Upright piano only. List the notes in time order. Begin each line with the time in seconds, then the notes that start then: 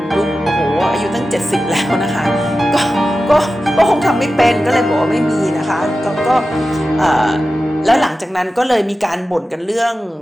Already playing: D#3 C4 D#4 C5 D#5 G5 G#5
0.10 D#2 A#4 D5 G5
0.46 A#2 G#5
0.80 G3 D5 G5 A#5
1.18 A#2
1.53 D3 G5
1.89 A#2 F5
2.24 A#1 A#4 D5 G5
2.59 A#2 G#5
2.94 G3 D5 G5 A#5
3.31 A#2
3.66 D3 G5
4.02 A#2 F5
4.38 G#2 G4 C5 D#5
4.72 D#3 C5 F5
5.09 D#4
5.45 D#3
5.80 C4 D#5
6.16 D#3 G4 C5 D#5
6.51 D#2
6.87 D#3
7.22 D#4
7.59 D#3
7.94 C4 C5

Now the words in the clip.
ยุคโอ้โหอายุตั้งเจ็ดสิบแล้วนะคะก็ก็ก็คงทำไม่เป็นก็เลยบอกว่าไม่มีนะคะก็ก็แล้วหลังจากนั้นก็เลยมีการบ่นกันเรื่อง